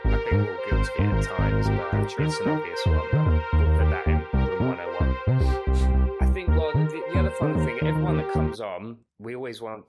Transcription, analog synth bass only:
X:1
M:4/4
L:1/16
Q:1/4=112
K:Eb
V:1 name="Analog synth bass" clef=bass
A,,, z A,, z2 A,,, z A,, A,,, z A,,, A,,, A,,, z A,,, z | E,, z E, z2 E,, z E, E,, z E,, E,, E,, z E,, z | C,, z C, z2 C,, z C, C,, z C,, C,, C,, z C,, z | E,, z E, z2 E,, z E, E,, z E,, E,, E,, z E,, z |]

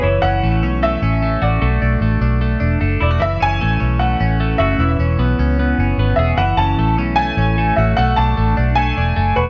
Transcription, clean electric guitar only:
X:1
M:4/4
L:1/16
Q:1/4=151
K:F#m
V:1 name="Clean electric guitar"
E,2 C2 A,2 C2 A,2 C2 A,2 F2 | A,2 D2 A,2 D2 A,2 D2 A,2 E F | E,2 C2 A,2 C2 A,2 C2 A,2 F2 | E,2 C2 B,2 C2 B,2 C2 B,2 G2 |
E,2 C2 A,2 C2 A,2 C2 A,2 F2 | A,2 D2 A,2 D2 A,2 D2 A,2 F2 |]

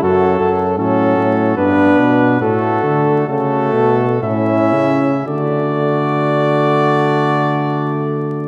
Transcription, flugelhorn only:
X:1
M:3/4
L:1/8
Q:1/4=64
K:D
V:1 name="Flugelhorn"
F A C2 D2 | F2 F2 E2 | F6 |]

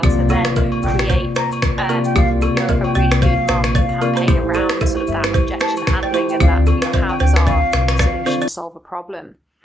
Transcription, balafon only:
X:1
M:4/4
L:1/16
Q:"Swing 16ths" 1/4=113
K:Cmix
V:1 name="Balafon"
G z A z B2 z2 c z c z2 d B z | G z A z B z d z c z c z d z B c | G z A z A2 z2 c z c z2 d c z | G z A z c z c z d z f z d z c d |]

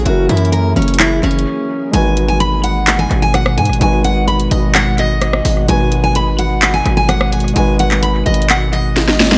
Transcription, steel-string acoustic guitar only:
X:1
M:4/4
L:1/16
Q:1/4=128
K:G#m
V:1 name="Steel-string acoustic guitar"
F2 E2 A2 C2 E2 C6 | g3 g b2 f3 g2 g f2 g2 | g2 f2 b2 d2 f2 d6 | g3 g b2 f3 g2 g f2 g2 |
g2 f2 b2 d2 f2 d6 |]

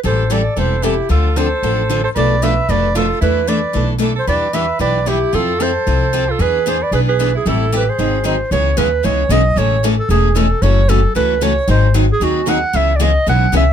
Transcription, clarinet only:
X:1
M:4/4
L:1/16
Q:"Swing" 1/4=227
K:Am
V:1 name="Clarinet"
c4 d4 c4 G4 | A4 c8- c2 c2 | d4 e4 d4 A4 | B4 d6 z4 c2 |
d4 e4 d4 G4 | A4 c8- c2 A2 | B4 c2 d2 B2 B4 ^G2 | A4 B2 c6 ^B4 |
[K:C#m] c4 B4 c4 d4 | c4 z2 A2 G4 A4 | c4 A4 B4 c4 | ^B4 z2 G2 F4 f4 |
e3 =d ^d4 f4 e4 |]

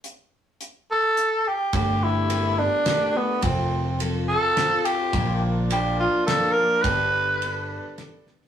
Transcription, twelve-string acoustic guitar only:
X:1
M:3/4
L:1/8
Q:1/4=106
K:Gmix
V:1 name="Twelve-string acoustic guitar"
z6 | [G,,D,A,B,DG]2 [A,B,DG] [A,B,DG] [A,B,DG] [A,B,DG] | [F,CFA]2 [F,CFA]2 [F,CFA]2 | [_B,,D,F,_B,D_B]2 [F,B,DB]2 [F,B,DB] [F,B,DB] |
[G,,D,G,B,DA]2 [G,B,DA]2 [G,B,DA] [G,B,DA] |]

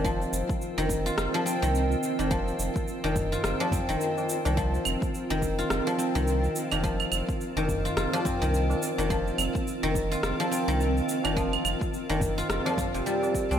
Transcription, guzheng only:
X:1
M:4/4
L:1/16
Q:"Swing 16ths" 1/4=106
K:Cm
V:1 name="Guzheng" clef=bass
F, z4 E, z F F F, C E,4 E, | F, z4 E, z F F F, C E,4 E, | F, z4 E, z F F F, C E,4 E, | F, z4 E, z F F F, C E,4 E, |
F, z4 E, z F F F, C E,4 E, | F, z4 E, z F F F, F C, G, z2 C |]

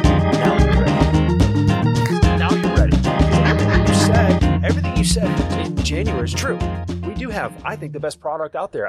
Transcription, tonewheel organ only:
X:1
M:4/4
L:1/16
Q:"Swing 16ths" 1/4=109
K:Fdor
V:1 name="Tonewheel organ"
z2 E F A [=AB]8 B2 _A | A2 A2 z12 | z6 [F,B,EA]2 z4 [F,B,EA]2 [F,B,EA]2- | [F,B,EA]2 z4 [F,B,EA]2 z4 [F,B,EA]2 [F,B,EA]2 |]
V:2 name="Tonewheel organ" clef=bass
[G,A,E]6 [G,A,E]2 z8 | z6 [G,A,E]8- [G,A,E]2 | z16 | z16 |]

